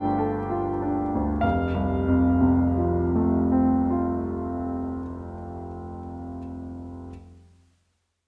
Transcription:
0, 0, Header, 1, 2, 480
1, 0, Start_track
1, 0, Key_signature, -1, "major"
1, 0, Tempo, 1244813
1, 553, Time_signature, 6, 3, 24, 8
1, 553, Tempo, 1178782
1, 1513, Tempo, 1121495
1, 3432, End_track
2, 0, Start_track
2, 0, Title_t, "Grand piano"
2, 0, Program_c, 0, 0
2, 0, Control_c, 0, 64, 127
2, 0, Note_on_c, 0, 31, 55
2, 0, Note_on_c, 0, 38, 34
2, 0, Note_on_c, 0, 58, 40
2, 0, Note_on_c, 0, 62, 37
2, 0, Note_on_c, 0, 65, 42
2, 0, Note_on_c, 0, 67, 50
2, 0, Note_on_c, 0, 69, 37
2, 0, Note_on_c, 0, 72, 64
2, 0, Note_on_c, 0, 79, 68
2, 0, Note_on_c, 0, 84, 91
2, 72, Note_off_c, 0, 69, 0
2, 72, Note_on_c, 0, 69, 38
2, 146, Note_off_c, 0, 62, 0
2, 192, Note_off_c, 0, 65, 0
2, 192, Note_on_c, 0, 65, 35
2, 266, Note_off_c, 0, 69, 0
2, 317, Note_on_c, 0, 62, 38
2, 391, Note_off_c, 0, 65, 0
2, 443, Note_off_c, 0, 38, 0
2, 443, Note_on_c, 0, 38, 29
2, 509, Note_off_c, 0, 62, 0
2, 538, Note_off_c, 0, 31, 0
2, 539, Note_off_c, 0, 67, 0
2, 544, Note_on_c, 0, 77, 54
2, 550, Note_off_c, 0, 79, 0
2, 552, Note_on_c, 0, 29, 43
2, 555, Note_off_c, 0, 38, 0
2, 562, Control_c, 0, 64, 0
2, 563, Note_off_c, 0, 84, 0
2, 565, Note_off_c, 0, 72, 0
2, 566, Note_off_c, 0, 58, 0
2, 644, Control_c, 0, 64, 127
2, 679, Note_on_c, 0, 36, 40
2, 816, Note_on_c, 0, 41, 41
2, 950, Note_on_c, 0, 48, 36
2, 1099, Note_on_c, 0, 53, 37
2, 1254, Note_on_c, 0, 57, 34
2, 1401, Note_on_c, 0, 60, 36
2, 1561, Note_on_c, 0, 65, 34
2, 2029, Note_off_c, 0, 77, 0
2, 2037, Note_off_c, 0, 29, 0
2, 2171, Note_off_c, 0, 36, 0
2, 2315, Note_off_c, 0, 41, 0
2, 2456, Note_off_c, 0, 48, 0
2, 2612, Note_off_c, 0, 53, 0
2, 2624, Note_off_c, 0, 60, 0
2, 2625, Note_off_c, 0, 65, 0
2, 2626, Note_off_c, 0, 57, 0
2, 2928, Control_c, 0, 64, 0
2, 3432, End_track
0, 0, End_of_file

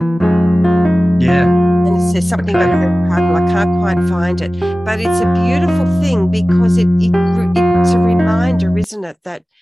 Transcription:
0, 0, Header, 1, 2, 480
1, 0, Start_track
1, 0, Key_signature, -4, "minor"
1, 0, Tempo, 628009
1, 157, Time_signature, 4, 2, 24, 8
1, 6758, End_track
2, 0, Start_track
2, 0, Title_t, "Hollow-body jazz guitar"
2, 0, Program_c, 0, 26
2, 0, Note_on_c, 0, 58, 50
2, 0, Note_on_c, 0, 64, 71
2, 5, Note_on_c, 0, 52, 56
2, 141, Note_off_c, 0, 58, 0
2, 154, Note_on_c, 0, 41, 73
2, 156, Note_off_c, 0, 52, 0
2, 158, Note_off_c, 0, 64, 0
2, 161, Note_on_c, 0, 53, 49
2, 169, Note_on_c, 0, 56, 49
2, 172, Note_on_c, 0, 63, 49
2, 179, Note_on_c, 0, 68, 50
2, 489, Note_off_c, 0, 68, 0
2, 492, Note_on_c, 0, 65, 81
2, 640, Note_off_c, 0, 65, 0
2, 646, Note_off_c, 0, 63, 0
2, 649, Note_on_c, 0, 63, 78
2, 972, Note_off_c, 0, 63, 0
2, 979, Note_on_c, 0, 65, 85
2, 1110, Note_off_c, 0, 53, 0
2, 1113, Note_on_c, 0, 53, 59
2, 1603, Note_off_c, 0, 65, 0
2, 1944, Note_on_c, 0, 65, 92
2, 2073, Note_off_c, 0, 41, 0
2, 2076, Note_on_c, 0, 41, 75
2, 2086, Note_off_c, 0, 65, 0
2, 2092, Note_on_c, 0, 63, 83
2, 2115, Note_off_c, 0, 53, 0
2, 2413, Note_off_c, 0, 63, 0
2, 2423, Note_on_c, 0, 65, 83
2, 3032, Note_on_c, 0, 53, 62
2, 3045, Note_off_c, 0, 65, 0
2, 3529, Note_on_c, 0, 67, 73
2, 3851, Note_off_c, 0, 67, 0
2, 3860, Note_on_c, 0, 65, 84
2, 3997, Note_off_c, 0, 41, 0
2, 4000, Note_on_c, 0, 41, 77
2, 4002, Note_off_c, 0, 56, 0
2, 4333, Note_off_c, 0, 65, 0
2, 4343, Note_on_c, 0, 63, 84
2, 4366, Note_off_c, 0, 53, 0
2, 4960, Note_on_c, 0, 53, 59
2, 4965, Note_off_c, 0, 63, 0
2, 5458, Note_on_c, 0, 67, 87
2, 5775, Note_off_c, 0, 67, 0
2, 5778, Note_on_c, 0, 65, 89
2, 5909, Note_off_c, 0, 41, 0
2, 5918, Note_on_c, 0, 41, 76
2, 6252, Note_off_c, 0, 65, 0
2, 6262, Note_on_c, 0, 63, 83
2, 6285, Note_off_c, 0, 53, 0
2, 6758, Note_off_c, 0, 41, 0
2, 6758, Note_off_c, 0, 63, 0
2, 6758, End_track
0, 0, End_of_file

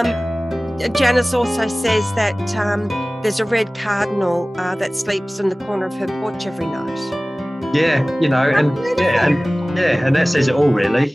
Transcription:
0, 0, Header, 1, 2, 480
1, 0, Start_track
1, 0, Key_signature, 0, "major"
1, 0, Tempo, 920245
1, 32, Time_signature, 3, 2, 24, 8
1, 993, Tempo, 1013514
1, 1473, Tempo, 1081081
1, 2433, Tempo, 1022147
1, 3393, Tempo, 936037
1, 5403, End_track
2, 0, Start_track
2, 0, Title_t, "Nylon-string guitar"
2, 0, Program_c, 0, 24
2, 22, Note_on_c, 0, 76, 77
2, 27, Note_on_c, 0, 40, 57
2, 265, Note_on_c, 0, 60, 41
2, 267, Note_on_c, 0, 67, 45
2, 480, Note_off_c, 0, 76, 0
2, 482, Note_off_c, 0, 60, 0
2, 483, Note_off_c, 0, 67, 0
2, 487, Note_off_c, 0, 40, 0
2, 494, Note_on_c, 0, 74, 73
2, 495, Note_on_c, 0, 41, 55
2, 746, Note_on_c, 0, 60, 40
2, 748, Note_on_c, 0, 68, 42
2, 968, Note_off_c, 0, 74, 0
2, 972, Note_off_c, 0, 60, 0
2, 973, Note_off_c, 0, 68, 0
2, 974, Note_off_c, 0, 41, 0
2, 979, Note_on_c, 0, 71, 60
2, 985, Note_on_c, 0, 43, 51
2, 1219, Note_on_c, 0, 55, 36
2, 1224, Note_on_c, 0, 65, 41
2, 1448, Note_off_c, 0, 71, 0
2, 1451, Note_off_c, 0, 55, 0
2, 1454, Note_off_c, 0, 65, 0
2, 1455, Note_off_c, 0, 43, 0
2, 1465, Note_on_c, 0, 71, 61
2, 1470, Note_on_c, 0, 48, 44
2, 1717, Note_on_c, 0, 55, 32
2, 1933, Note_off_c, 0, 71, 0
2, 1955, Note_on_c, 0, 72, 42
2, 1959, Note_on_c, 0, 67, 34
2, 2196, Note_on_c, 0, 64, 30
2, 2426, Note_off_c, 0, 55, 0
2, 2431, Note_on_c, 0, 55, 32
2, 2660, Note_off_c, 0, 72, 0
2, 2677, Note_on_c, 0, 60, 30
2, 2680, Note_off_c, 0, 67, 0
2, 2892, Note_off_c, 0, 48, 0
2, 2901, Note_on_c, 0, 67, 59
2, 2904, Note_on_c, 0, 48, 50
2, 2912, Note_off_c, 0, 55, 0
2, 2912, Note_off_c, 0, 60, 0
2, 2913, Note_off_c, 0, 64, 0
2, 3023, Note_on_c, 0, 55, 35
2, 3144, Note_off_c, 0, 55, 0
2, 3150, Note_on_c, 0, 55, 34
2, 3150, Note_on_c, 0, 64, 38
2, 3277, Note_on_c, 0, 60, 34
2, 3367, Note_off_c, 0, 67, 0
2, 3391, Note_on_c, 0, 74, 59
2, 3520, Note_off_c, 0, 55, 0
2, 3526, Note_on_c, 0, 55, 36
2, 3638, Note_off_c, 0, 55, 0
2, 3643, Note_off_c, 0, 64, 0
2, 3644, Note_on_c, 0, 55, 31
2, 3649, Note_on_c, 0, 64, 39
2, 3763, Note_off_c, 0, 60, 0
2, 3770, Note_on_c, 0, 60, 34
2, 3862, Note_off_c, 0, 74, 0
2, 3882, Note_on_c, 0, 72, 50
2, 3994, Note_off_c, 0, 55, 0
2, 4000, Note_on_c, 0, 55, 36
2, 4110, Note_off_c, 0, 55, 0
2, 4116, Note_on_c, 0, 55, 36
2, 4117, Note_off_c, 0, 64, 0
2, 4123, Note_on_c, 0, 64, 38
2, 4226, Note_off_c, 0, 60, 0
2, 4232, Note_on_c, 0, 60, 35
2, 4321, Note_off_c, 0, 48, 0
2, 4326, Note_off_c, 0, 55, 0
2, 4327, Note_off_c, 0, 72, 0
2, 4330, Note_off_c, 0, 64, 0
2, 4343, Note_on_c, 0, 71, 63
2, 4344, Note_on_c, 0, 43, 46
2, 4347, Note_off_c, 0, 60, 0
2, 4466, Note_on_c, 0, 53, 38
2, 4577, Note_off_c, 0, 53, 0
2, 4583, Note_on_c, 0, 53, 36
2, 4585, Note_on_c, 0, 62, 36
2, 4704, Note_on_c, 0, 50, 36
2, 4937, Note_off_c, 0, 53, 0
2, 4943, Note_on_c, 0, 53, 38
2, 5049, Note_off_c, 0, 71, 0
2, 5053, Note_off_c, 0, 53, 0
2, 5054, Note_off_c, 0, 62, 0
2, 5056, Note_on_c, 0, 69, 54
2, 5059, Note_on_c, 0, 53, 34
2, 5061, Note_on_c, 0, 62, 38
2, 5175, Note_off_c, 0, 50, 0
2, 5181, Note_on_c, 0, 50, 37
2, 5286, Note_off_c, 0, 53, 0
2, 5287, Note_off_c, 0, 62, 0
2, 5291, Note_off_c, 0, 43, 0
2, 5294, Note_off_c, 0, 69, 0
2, 5296, Note_on_c, 0, 67, 56
2, 5300, Note_off_c, 0, 50, 0
2, 5302, Note_on_c, 0, 48, 45
2, 5403, Note_off_c, 0, 48, 0
2, 5403, Note_off_c, 0, 67, 0
2, 5403, End_track
0, 0, End_of_file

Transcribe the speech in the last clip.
Um, Janice also says that um, there's a red cardinal uh, that sleeps in the corner of her porch every night. Yeah, you know, and yeah, and yeah, and that says it all, really.